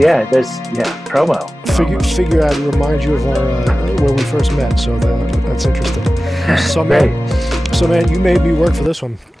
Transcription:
Already playing: string section C#3 F3 A#3 F4
0.02 closed hi-hat
0.33 closed hi-hat
0.65 closed hi-hat
0.75 closed hi-hat
0.80 closed hi-hat
0.85 snare, clap, closed hi-hat
0.91 closed hi-hat
1.06 cross-stick, closed hi-hat
1.17 snare, closed hi-hat
1.27 closed hi-hat
1.34 closed hi-hat
1.41 closed hi-hat
1.48 closed hi-hat
1.65 808-style bass A#1, string section C#3 F3 A#3 F4, synth keys A#3 A#4, grand piano C#5, kick, closed hi-hat
1.70 synth keys C#4 F5
2.00 808-style bass A#1, kick, closed hi-hat
2.11 grand piano A#4
2.31 808-style bass A#1, grand piano C5, kick, closed hi-hat
2.42 closed hi-hat
2.49 snare, closed hi-hat
2.53 clap, closed hi-hat
2.72 808-style bass A#1, grand piano A#4, kick, closed hi-hat
2.83 closed hi-hat
2.93 grand piano C#5
3.15 grand piano A#4
3.35 grand piano C#5, closed hi-hat
3.67 808-style bass A#1, kick, closed hi-hat
3.77 grand piano A#4
3.98 808-style bass A#2, grand piano C5, kick, closed hi-hat
4.08 closed hi-hat
4.19 snare, clap
4.39 808-style bass A#1, grand piano A#4, kick, closed hi-hat
4.50 snare, closed hi-hat
4.58 synth keys A#3 A#4 C#5 F5, closed hi-hat
4.71 808-style bass A#1, kick, closed hi-hat
4.81 closed hi-hat
4.98 808-style bass A#1, synth keys A#3 A#4, string section F4, kick, closed hi-hat
5.02 synth keys C#4 F5, grand piano C#5
5.33 808-style bass A#1, kick, closed hi-hat
5.44 grand piano A#4
5.54 808-style bass C#2
5.64 808-style bass A#1, grand piano C5, kick, closed hi-hat
5.75 closed hi-hat
5.82 snare, closed hi-hat
5.86 clap, closed hi-hat
5.96 808-style bass A#2
6.06 808-style bass F2, grand piano A#4, kick, closed hi-hat
6.17 closed hi-hat
6.26 grand piano C#5
6.48 grand piano A#4
6.69 grand piano C#5, closed hi-hat
6.79 808-style bass A#2
7.00 808-style bass A#2, kick, closed hi-hat
7.11 grand piano A#4
7.31 808-style bass A#1, grand piano C5, kick, closed hi-hat
7.42 closed hi-hat
7.47 closed hi-hat
7.52 snare, clap, closed hi-hat
7.57 closed hi-hat
7.63 808-style bass C#2
7.71 808-style bass A#2, synth keys A#3 A#4 C#5 F5, grand piano A#4, kick, cross-stick, closed hi-hat
7.83 snare, closed hi-hat
7.94 closed hi-hat
8.01 808-style bass A#1, kick, closed hi-hat
8.08 closed hi-hat
8.15 closed hi-hat
8.32 808-style bass A#1, synth keys A#3 A#4, grand piano C#5, kick, closed hi-hat
8.37 synth keys C#4 F5
8.67 808-style bass A#1, kick, closed hi-hat
8.77 grand piano A#4

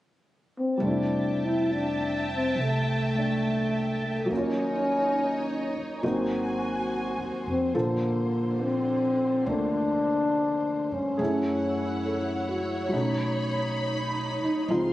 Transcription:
0.58 trombone C4
0.78 upright bass F1, grand piano G3 A3, string section G5 A5
0.82 grand piano C4, trombone D4, string section E5
0.89 grand piano E4
1.46 trombone E4
1.73 trombone D4
2.35 trombone C4
2.56 upright bass C2
2.61 trombone A3
3.15 grand piano A3 D4
4.07 trombone A3
4.26 grand piano F#3 A#3
4.30 upright bass D#2, grand piano C#4, string section D#4 C#5 D#5
4.34 trombone C#4, grand piano F4
5.76 muted upright bass stroke
6.03 upright bass G#1, grand piano F#3 A#3 C4 D#4, string section F#4 C5 G#5
7.17 upright bass D#2
7.47 upright bass F2
7.51 trombone C4
7.74 upright bass A#1, string section D3, grand piano D3 F3 A4 C5, trombone A#3
8.62 trombone C4
9.47 upright bass D2, grand piano A3 A#3, trombone D4
10.92 upright bass G2, trombone C#4
11.17 upright bass F#2, grand piano A3 C#4 G#4, string section E4 C#5 F#5
11.23 grand piano E4
12.06 grand piano A4
12.49 grand piano F#4
12.89 upright bass B1, grand piano F#3 A3, string section B5
12.93 grand piano C#4 D#4, string section D#4
14.42 trombone D#4, muted upright bass stroke
14.68 upright bass C#2, grand piano F3 G#3 C4 D#4, trombone F4, string section C5 F5 C6

